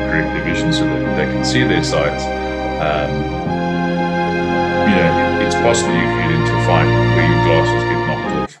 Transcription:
0.00 1.03 C2 medium
0.00 3.43 C2 medium
0.00 0.87 C3 medium
0.00 3.43 C3 medium
0.00 1.03 G#3 medium
0.00 0.92 C4 medium
0.00 1.10 C4 soft
0.00 0.79 D#4 soft
0.00 0.96 D#4 soft
0.00 3.20 D#4 medium
0.00 3.31 D#4 medium
0.00 3.47 D#4 medium
0.00 0.53 G#4 medium
0.00 1.08 G#4 soft
0.00 0.16 C5 medium
0.00 3.16 C5 medium
0.00 3.43 C5 medium
0.00 0.42 D#5 medium
0.00 0.75 G#5 medium
0.00 1.03 G#5 medium
0.26 0.69 C5 medium
0.53 0.96 G#4 medium
0.79 1.07 D#4 soft
0.89 3.41 C3 medium
0.93 3.33 C4 medium
0.97 3.46 D#4 medium
1.02 3.48 G4 medium
1.06 3.43 C2 medium
1.06 3.31 G3 medium
1.06 3.43 G5 medium
1.06 3.44 G5 medium
1.33 1.76 C4 medium
1.60 2.03 D#4 medium
1.87 2.29 G4 medium
2.13 2.55 C5 medium
2.39 2.82 D#5 medium
2.66 3.09 C5 medium
2.92 3.36 G4 medium
3.20 3.47 D#4 medium
3.29 7.19 F3 medium
3.34 5.84 C4 medium
3.38 5.77 F4 medium
3.43 5.83 F2 medium
3.43 5.89 G#4 medium
3.47 5.84 F1 medium
3.47 5.84 F2 medium
3.47 5.84 G#3 loud
3.47 5.84 C4 medium
3.47 8.21 F4 medium
3.47 8.25 F4 medium
3.47 5.84 C5 medium
3.47 5.90 C5 medium
3.47 5.89 G#5 medium
3.47 5.84 G#5 medium
3.73 4.16 C4 medium
4.00 4.43 F4 medium
4.27 4.70 G#4 medium
4.54 4.97 C5 medium
4.80 5.24 F5 medium
5.06 5.50 C5 medium
5.33 5.76 G#4 medium
5.60 5.87 F4 medium
5.70 8.19 A#2 medium
5.74 8.21 D4 medium
5.78 8.24 F4 medium
5.83 8.20 A#1 medium
5.83 8.26 A#4 medium
5.83 8.25 A#5 medium
5.87 8.25 A#1 medium
5.87 8.25 A#2 medium
5.87 8.21 F3 medium
5.87 8.21 D4 medium
5.87 8.25 D5 medium
5.87 8.27 D5 medium
5.87 7.98 A#5 medium
6.13 6.56 D4 medium
6.39 6.82 F4 medium
6.66 7.09 A#4 medium
6.93 7.36 D5 medium
7.19 7.62 F5 medium
7.45 7.88 D5 medium
7.72 8.14 A#4 medium
7.99 8.25 F4 soft
8.07 8.47 C3 medium
8.11 8.47 C4 medium
8.16 8.47 D#4 medium
8.20 8.47 C2 medium
8.20 8.47 G#4 medium
8.20 8.47 G#5 medium
8.25 8.47 C2 medium
8.25 8.47 C3 medium
8.25 8.47 G#3 medium
8.25 8.47 D#4 medium
8.25 8.47 G#4 medium
8.25 8.47 C5 medium
8.25 8.47 D#5 medium
8.25 8.47 G#5 medium

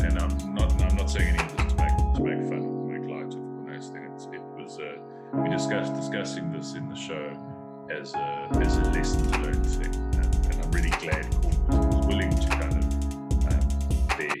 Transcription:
0.00 0.38 C#2 loud
0.00 2.13 C#3 medium
0.00 2.14 G#3 medium
0.00 2.15 E4 medium
0.00 2.16 G#4 medium
0.00 kick medium
0.10 closed hi-hat medium
0.19 closed hi-hat medium
0.30 closed hi-hat medium
0.39 closed hi-hat medium
0.59 0.78 C#2 loud
0.59 kick loud
0.59 closed hi-hat medium
0.70 closed hi-hat medium
0.79 1.17 C#2 loud
0.79 kick loud
0.79 closed hi-hat medium
0.90 closed hi-hat medium
0.99 closed hi-hat medium
1.09 closed hi-hat medium
1.19 1.38 C#2 loud
1.19 kick medium
1.19 open hi-hat medium
1.39 clap loud
1.39 closed hi-hat medium
1.49 closed hi-hat medium
1.59 1.78 C#2 loud
1.59 kick loud
1.59 clap medium
1.59 closed hi-hat medium
1.69 closed hi-hat medium
1.78 1.98 C#2 loud
1.78 2.15 G#5 medium
1.78 kick loud
1.78 closed hi-hat medium
1.89 closed hi-hat medium
1.98 2.17 C#2 loud
1.98 kick loud
1.98 closed hi-hat medium
2.15 5.30 C#3 medium
2.15 5.31 A#3 medium
2.19 5.33 D#4 medium
2.19 5.34 F#4 medium
5.33 8.48 C#3 medium
5.33 8.49 G#3 medium
5.37 8.51 E4 medium
5.37 8.52 G#4 medium
8.14 8.51 G#5 medium
8.50 8.73 D#1 loud
8.50 11.66 C#3 medium
8.50 11.67 A#3 medium
8.50 kick loud
8.50 closed hi-hat medium
8.55 11.68 D#4 medium
8.55 11.69 F#4 medium
8.64 closed hi-hat medium
8.74 9.12 D#1 loud
8.74 kick loud
8.74 closed hi-hat medium
8.84 closed hi-hat medium
8.93 closed hi-hat medium
9.04 closed hi-hat medium
9.14 9.35 D#1 loud
9.14 kick medium
9.14 closed hi-hat medium
9.19 closed hi-hat medium
9.24 closed hi-hat medium
9.29 closed hi-hat soft
9.33 9.45 A#1 loud
9.33 clap loud
9.33 closed hi-hat medium
9.44 9.53 D#1 loud
9.44 closed hi-hat medium
9.53 9.95 D#1 loud
9.53 kick loud
9.53 closed hi-hat medium
9.64 closed hi-hat medium
9.73 closed hi-hat medium
9.84 closed hi-hat medium
9.93 10.12 A#1 loud
9.93 closed hi-hat medium
10.13 10.32 D#1 loud
10.13 kick loud
10.13 closed hi-hat medium
10.23 closed hi-hat medium
10.33 10.71 D#1 loud
10.33 kick loud
10.33 closed hi-hat medium
10.43 closed hi-hat medium
10.52 closed hi-hat medium
10.63 closed hi-hat medium
10.73 10.92 D#1 loud
10.73 kick medium
10.73 closed hi-hat medium
10.73 open hi-hat medium
10.78 closed hi-hat medium
10.83 closed hi-hat medium
10.88 closed hi-hat soft
10.92 clap loud
10.92 closed hi-hat medium
11.03 closed hi-hat medium
11.12 11.31 A#1 loud
11.12 kick medium
11.12 clap medium
11.12 closed hi-hat medium
11.23 closed hi-hat medium
11.32 11.51 D#1 loud
11.32 kick loud
11.32 closed hi-hat medium
11.43 closed hi-hat medium
11.52 11.71 D#1 loud
11.52 kick loud
11.52 closed hi-hat medium
11.69 11.91 C#2 loud
11.69 14.34 C#3 medium
11.69 14.34 G#3 medium
11.69 kick loud
11.69 closed hi-hat medium
11.73 14.34 E4 medium
11.73 14.34 G#4 medium
11.82 closed hi-hat medium
11.92 12.13 C#2 loud
11.92 kick loud
11.92 closed hi-hat medium
12.02 closed hi-hat medium
12.11 12.24 E2 loud
12.11 closed hi-hat medium
12.22 12.31 C#2 loud
12.22 closed hi-hat medium
12.31 12.70 C#2 loud
12.31 kick medium
12.31 closed hi-hat medium
12.37 closed hi-hat medium
12.42 closed hi-hat medium
12.47 closed hi-hat soft
12.51 clap loud
12.51 closed hi-hat medium
12.62 closed hi-hat medium
12.71 13.09 C#2 loud
12.71 kick medium
12.71 closed hi-hat medium
12.82 closed hi-hat medium
12.91 closed hi-hat medium
13.02 closed hi-hat medium
13.11 closed hi-hat medium
13.31 13.50 C#2 loud
13.31 kick loud
13.31 closed hi-hat medium
13.41 closed hi-hat medium
13.51 13.89 C#2 loud
13.51 kick loud
13.51 closed hi-hat medium
13.61 closed hi-hat medium
13.70 closed hi-hat medium
13.81 closed hi-hat medium
13.90 14.09 C#2 loud
13.90 kick medium
13.90 open hi-hat medium
14.10 clap loud
14.10 closed hi-hat medium
14.21 closed hi-hat medium
14.30 clap medium
14.30 closed hi-hat medium

